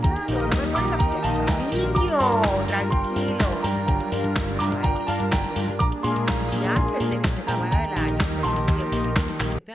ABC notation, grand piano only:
X:1
M:4/4
L:1/16
Q:1/4=125
K:Gm
V:1 name="Grand piano"
[gb]4 z2 [bd']2 [gb]2 [fa]2 [gb]3 z | [bd']2 [ac']2 [gb]4 [gc']6 [gb]2 | [gb]4 z2 [bd']2 [gb]2 [fa]2 [gb]3 z | [bd']2 [_ac']2 [fb]4 [ac']4 z2 [gb]2 |
[gb]6 [ac']8 z2 |]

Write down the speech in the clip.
claro, no me pagues la fiesta. Niño, tranquilo. Nada me importaba, Erika. Sí. Y antes de que se acabara el año, o sea, en diciembre, yo dije, este